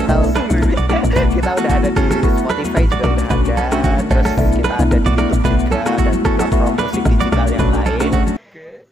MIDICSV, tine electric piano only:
0, 0, Header, 1, 2, 480
1, 0, Start_track
1, 0, Tempo, 535714
1, 1040, Time_signature, 4, 2, 24, 8
1, 7497, End_track
2, 0, Start_track
2, 0, Title_t, "Tine electric piano"
2, 0, Program_c, 0, 4
2, 77, Note_on_c, 0, 57, 92
2, 79, Note_on_c, 0, 59, 88
2, 80, Note_on_c, 0, 62, 85
2, 82, Note_on_c, 0, 64, 105
2, 256, Note_off_c, 0, 57, 0
2, 257, Note_off_c, 0, 59, 0
2, 258, Note_off_c, 0, 62, 0
2, 258, Note_off_c, 0, 64, 0
2, 447, Note_on_c, 0, 57, 76
2, 449, Note_on_c, 0, 59, 67
2, 452, Note_on_c, 0, 62, 67
2, 453, Note_on_c, 0, 64, 81
2, 613, Note_off_c, 0, 57, 0
2, 614, Note_off_c, 0, 59, 0
2, 616, Note_off_c, 0, 62, 0
2, 616, Note_off_c, 0, 64, 0
2, 797, Note_on_c, 0, 57, 73
2, 798, Note_on_c, 0, 59, 67
2, 800, Note_on_c, 0, 62, 70
2, 802, Note_on_c, 0, 64, 84
2, 976, Note_off_c, 0, 57, 0
2, 977, Note_off_c, 0, 59, 0
2, 978, Note_off_c, 0, 62, 0
2, 979, Note_off_c, 0, 64, 0
2, 1038, Note_on_c, 0, 57, 94
2, 1040, Note_on_c, 0, 59, 83
2, 1040, Note_on_c, 0, 64, 82
2, 1043, Note_on_c, 0, 66, 98
2, 1217, Note_off_c, 0, 57, 0
2, 1217, Note_off_c, 0, 59, 0
2, 1218, Note_off_c, 0, 64, 0
2, 1219, Note_off_c, 0, 66, 0
2, 1410, Note_on_c, 0, 57, 74
2, 1411, Note_on_c, 0, 59, 67
2, 1413, Note_on_c, 0, 64, 69
2, 1415, Note_on_c, 0, 66, 82
2, 1733, Note_off_c, 0, 57, 0
2, 1734, Note_off_c, 0, 59, 0
2, 1735, Note_off_c, 0, 64, 0
2, 1736, Note_off_c, 0, 66, 0
2, 1759, Note_on_c, 0, 57, 80
2, 1760, Note_on_c, 0, 59, 69
2, 1762, Note_on_c, 0, 64, 68
2, 1764, Note_on_c, 0, 66, 83
2, 1982, Note_off_c, 0, 57, 0
2, 1983, Note_off_c, 0, 59, 0
2, 1984, Note_off_c, 0, 64, 0
2, 1985, Note_off_c, 0, 66, 0
2, 1998, Note_on_c, 0, 57, 93
2, 2000, Note_on_c, 0, 59, 82
2, 2002, Note_on_c, 0, 64, 82
2, 2004, Note_on_c, 0, 66, 101
2, 2177, Note_off_c, 0, 57, 0
2, 2177, Note_off_c, 0, 59, 0
2, 2178, Note_off_c, 0, 64, 0
2, 2180, Note_off_c, 0, 66, 0
2, 2369, Note_on_c, 0, 57, 73
2, 2371, Note_on_c, 0, 59, 68
2, 2372, Note_on_c, 0, 64, 69
2, 2375, Note_on_c, 0, 66, 84
2, 2534, Note_off_c, 0, 57, 0
2, 2535, Note_off_c, 0, 59, 0
2, 2536, Note_off_c, 0, 64, 0
2, 2537, Note_off_c, 0, 66, 0
2, 2717, Note_on_c, 0, 57, 75
2, 2719, Note_on_c, 0, 61, 66
2, 2721, Note_on_c, 0, 62, 66
2, 2722, Note_on_c, 0, 66, 80
2, 2896, Note_off_c, 0, 57, 0
2, 2897, Note_off_c, 0, 61, 0
2, 2898, Note_off_c, 0, 62, 0
2, 2899, Note_off_c, 0, 66, 0
2, 2959, Note_on_c, 0, 57, 91
2, 2960, Note_on_c, 0, 61, 85
2, 2961, Note_on_c, 0, 62, 82
2, 2962, Note_on_c, 0, 66, 101
2, 3137, Note_off_c, 0, 57, 0
2, 3137, Note_off_c, 0, 61, 0
2, 3138, Note_off_c, 0, 62, 0
2, 3139, Note_off_c, 0, 66, 0
2, 3329, Note_on_c, 0, 57, 73
2, 3331, Note_on_c, 0, 61, 67
2, 3332, Note_on_c, 0, 62, 68
2, 3334, Note_on_c, 0, 66, 83
2, 3653, Note_off_c, 0, 57, 0
2, 3654, Note_off_c, 0, 61, 0
2, 3655, Note_off_c, 0, 62, 0
2, 3655, Note_off_c, 0, 66, 0
2, 3679, Note_on_c, 0, 57, 75
2, 3681, Note_on_c, 0, 61, 69
2, 3682, Note_on_c, 0, 62, 69
2, 3684, Note_on_c, 0, 66, 86
2, 3902, Note_off_c, 0, 57, 0
2, 3903, Note_off_c, 0, 61, 0
2, 3904, Note_off_c, 0, 62, 0
2, 3905, Note_off_c, 0, 66, 0
2, 3919, Note_on_c, 0, 57, 86
2, 3920, Note_on_c, 0, 59, 85
2, 3922, Note_on_c, 0, 62, 85
2, 3924, Note_on_c, 0, 64, 100
2, 4097, Note_off_c, 0, 57, 0
2, 4097, Note_off_c, 0, 59, 0
2, 4099, Note_off_c, 0, 62, 0
2, 4099, Note_off_c, 0, 64, 0
2, 4290, Note_on_c, 0, 57, 77
2, 4292, Note_on_c, 0, 59, 71
2, 4293, Note_on_c, 0, 62, 67
2, 4296, Note_on_c, 0, 64, 83
2, 4455, Note_off_c, 0, 57, 0
2, 4456, Note_off_c, 0, 59, 0
2, 4456, Note_off_c, 0, 62, 0
2, 4458, Note_off_c, 0, 64, 0
2, 4640, Note_on_c, 0, 57, 72
2, 4643, Note_on_c, 0, 59, 66
2, 4644, Note_on_c, 0, 62, 66
2, 4646, Note_on_c, 0, 64, 83
2, 4818, Note_off_c, 0, 57, 0
2, 4819, Note_off_c, 0, 59, 0
2, 4819, Note_off_c, 0, 62, 0
2, 4820, Note_off_c, 0, 64, 0
2, 4881, Note_on_c, 0, 57, 90
2, 4883, Note_on_c, 0, 59, 80
2, 4885, Note_on_c, 0, 64, 79
2, 4887, Note_on_c, 0, 66, 101
2, 5058, Note_off_c, 0, 57, 0
2, 5059, Note_off_c, 0, 59, 0
2, 5060, Note_off_c, 0, 64, 0
2, 5061, Note_off_c, 0, 66, 0
2, 5254, Note_on_c, 0, 57, 72
2, 5255, Note_on_c, 0, 59, 67
2, 5257, Note_on_c, 0, 64, 70
2, 5259, Note_on_c, 0, 66, 82
2, 5575, Note_off_c, 0, 57, 0
2, 5576, Note_off_c, 0, 59, 0
2, 5577, Note_off_c, 0, 64, 0
2, 5578, Note_off_c, 0, 66, 0
2, 5600, Note_on_c, 0, 57, 75
2, 5602, Note_on_c, 0, 59, 67
2, 5605, Note_on_c, 0, 64, 69
2, 5606, Note_on_c, 0, 66, 88
2, 5823, Note_off_c, 0, 57, 0
2, 5824, Note_off_c, 0, 59, 0
2, 5825, Note_off_c, 0, 64, 0
2, 5826, Note_off_c, 0, 66, 0
2, 5840, Note_on_c, 0, 57, 87
2, 5843, Note_on_c, 0, 59, 86
2, 5844, Note_on_c, 0, 64, 85
2, 5847, Note_on_c, 0, 66, 98
2, 6018, Note_off_c, 0, 57, 0
2, 6019, Note_off_c, 0, 59, 0
2, 6019, Note_off_c, 0, 64, 0
2, 6021, Note_off_c, 0, 66, 0
2, 6210, Note_on_c, 0, 57, 73
2, 6213, Note_on_c, 0, 59, 70
2, 6213, Note_on_c, 0, 64, 67
2, 6216, Note_on_c, 0, 66, 84
2, 6534, Note_off_c, 0, 57, 0
2, 6535, Note_off_c, 0, 59, 0
2, 6535, Note_off_c, 0, 64, 0
2, 6536, Note_off_c, 0, 66, 0
2, 6559, Note_on_c, 0, 57, 72
2, 6561, Note_on_c, 0, 61, 67
2, 6564, Note_on_c, 0, 62, 65
2, 6564, Note_on_c, 0, 66, 81
2, 6782, Note_off_c, 0, 57, 0
2, 6783, Note_off_c, 0, 61, 0
2, 6785, Note_off_c, 0, 62, 0
2, 6785, Note_off_c, 0, 66, 0
2, 6798, Note_on_c, 0, 57, 89
2, 6801, Note_on_c, 0, 61, 80
2, 6803, Note_on_c, 0, 62, 81
2, 6805, Note_on_c, 0, 66, 95
2, 6977, Note_off_c, 0, 57, 0
2, 6978, Note_off_c, 0, 61, 0
2, 6979, Note_off_c, 0, 62, 0
2, 6980, Note_off_c, 0, 66, 0
2, 7172, Note_on_c, 0, 57, 74
2, 7173, Note_on_c, 0, 61, 68
2, 7174, Note_on_c, 0, 62, 67
2, 7177, Note_on_c, 0, 66, 83
2, 7494, Note_off_c, 0, 57, 0
2, 7495, Note_off_c, 0, 61, 0
2, 7495, Note_off_c, 0, 62, 0
2, 7497, Note_off_c, 0, 66, 0
2, 7497, End_track
0, 0, End_of_file